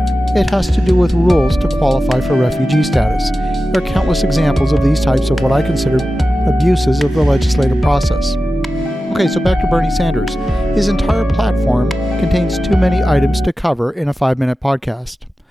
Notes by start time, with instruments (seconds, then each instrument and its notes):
Already playing: 808-style bass B1, analog synth pad D3 F#3 A3 B3 F#4, harp E5 F#5
0.07 closed hi-hat
0.28 closed hi-hat
0.48 finger snap, closed hi-hat
0.69 808-style bass B1, kick
0.89 808-style bass B1, kick, closed hi-hat
1.09 closed hi-hat
1.30 808-style bass E1, analog synth pad E3 G3 E4, harp D5, kick, closed hi-hat
1.50 808-style bass E1, kick
1.71 closed hi-hat
1.91 closed hi-hat
2.11 harp E5, finger snap, closed hi-hat
2.32 harp G5
2.52 closed hi-hat
2.72 harp G5, closed hi-hat
2.93 808-style bass D1, analog synth pad F#3 A3 C#4 F#4, harp F#5, kick, closed hi-hat
3.34 closed hi-hat
3.54 open hi-hat
3.75 harp C#5, finger snap, closed hi-hat
3.95 808-style bass D1, harp E5, kick
4.15 closed hi-hat
4.36 harp D5, closed hi-hat
4.56 808-style bass A1, analog synth pad E3 G3 A3 G4, harp C#5, kick, closed hi-hat
4.77 808-style bass A1, kick
4.97 closed hi-hat
5.17 closed hi-hat
5.38 harp E5, finger snap, closed hi-hat
5.58 harp G5
5.78 closed hi-hat
5.99 harp G5, closed hi-hat
6.19 808-style bass B1, analog synth pad D3 F#3 B3 F#4, harp F#5, kick, closed hi-hat
6.60 closed hi-hat
6.81 closed hi-hat
7.01 finger snap, closed hi-hat
7.22 808-style bass B1, kick
7.42 808-style bass B1, kick, closed hi-hat
7.62 closed hi-hat
7.83 808-style bass E1, analog synth pad D3 E3 G3 E4, harp D5, kick
8.03 808-style bass E1, kick
8.64 harp E5, finger snap
8.85 harp G5
9.25 harp G5
9.46 808-style bass D1, analog synth pad D3 F#3 A3 C#4 F#4, harp F#5, kick
10.28 harp C#5, finger snap
10.48 808-style bass D1, harp E5, kick
10.89 harp D5
11.09 808-style bass A1, analog synth pad E3 G3 G4, harp C#5, kick
11.30 808-style bass A1, kick
11.91 harp E5, finger snap
12.11 harp G5
12.53 harp G5
12.72 808-style bass B1, analog synth pad D3 F#3 B3 F#4, harp F#5, kick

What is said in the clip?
It has to do with rules to qualify for refugee status. There are countless examples of these types of what I consider abuses of the legislative process. Okay, so back to Bernie Sanders. His entire platform contains too many items to cover in a five minute podcast.